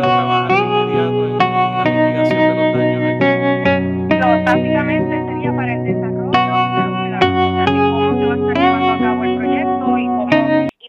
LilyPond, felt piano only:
\new Staff \with { instrumentName = "Felt piano" } { \clef bass \time 4/4 \key b \major \tempo 4 = 67 b,8 fis8 b,8 fis8 b,8 fis8 b,8 fis8 | fis,8 fis8 b,8 fis8 b,8 fis8 b,8 fis8 | fis,8 cis8 b8 cis'8 b8 cis'8 b8 cis8 | }